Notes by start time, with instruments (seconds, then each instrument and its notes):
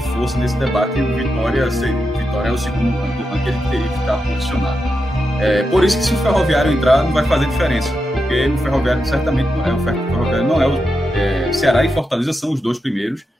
Already playing: clean electric guitar C4 D4
0.04 fingered electric bass C2, clean electric guitar C3 G4, string machine A#3 D#5 G5 C6
0.35 fingered electric bass C2, clean electric guitar D#4
0.64 clean electric guitar A#3, electric slide guitar A4
0.95 fingered electric bass C2, clean electric guitar D#4, electric slide guitar G4
1.24 fingered electric bass C2, electric slide guitar D#4, clean electric guitar G4
1.54 fingered electric bass C2, clean electric guitar A#3, electric slide guitar F4
1.84 fingered electric bass C2, clean electric guitar D#4
2.14 fingered electric bass C2, clean electric guitar G4
2.44 fingered electric bass C2, clean electric guitar C3 G4, string machine B4 F5 D6
2.74 fingered electric bass C2, clean electric guitar D4
3.05 clean electric guitar B3
3.34 fingered electric bass C2, clean electric guitar D4
3.65 fingered electric bass C2, clean electric guitar G4
3.94 fingered electric bass C2, clean electric guitar B3
4.24 fingered electric bass C2, clean electric guitar D4
4.54 fingered electric bass C2, clean electric guitar G4
4.84 fingered electric bass C2, clean electric guitar C3 G4, string machine A#3 D#5 C6
5.15 fingered electric bass C2, clean electric guitar D#4
5.45 clean electric guitar A#3, electric slide guitar G4
5.74 fingered electric bass C2, clean electric guitar D#4, electric slide guitar A4
6.04 fingered electric bass C2, clean electric guitar G4, electric slide guitar A#4
6.35 fingered electric bass C2, clean electric guitar A#3, electric slide guitar C5
6.64 fingered electric bass C2, clean electric guitar D#4, electric slide guitar G4
6.95 fingered electric bass C2, clean electric guitar G4
7.24 fingered electric bass C2, clean electric guitar C3 A4, string machine A4 D5 F5
7.54 fingered electric bass C2, clean electric guitar D4
7.84 clean electric guitar C4, electric slide guitar A4
8.14 fingered electric bass C2, clean electric guitar D4, electric slide guitar G4
8.31 electric slide guitar F4
8.44 fingered electric bass C2, clean electric guitar C3, electric slide guitar D#4, string machine A#4 D#5 G5
8.74 fingered electric bass C2, clean electric guitar A#3
9.04 fingered electric bass C2, clean electric guitar D#4
9.34 fingered electric bass C2, clean electric guitar G4
9.64 fingered electric bass F1, clean electric guitar F3, electric slide guitar F4, string machine G4 D#5 F5 A5
9.94 clean electric guitar D#4, electric slide guitar A4
10.09 fingered electric bass F1
10.24 clean electric guitar G4, electric slide guitar C5
10.54 fingered electric bass F1, clean electric guitar F4, electric slide guitar A#4
10.84 fingered electric bass F1, electric slide guitar A4
11.14 fingered electric bass A1, clean electric guitar G4, electric slide guitar G4
11.44 fingered electric bass F1, clean electric guitar D#4, electric slide guitar F4
11.74 fingered electric bass G1, clean electric guitar F4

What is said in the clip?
força nesse debate e o Vitória, se, Vitória é o segundo do ranking, ele que teria que ficar posicionado. É, por isso que se o Ferroviário entrar, não vai fazer diferença, porque o Ferroviário certamente não é o Ferroviário não é o é, Ceará e Fortaleza são os dois primeiros,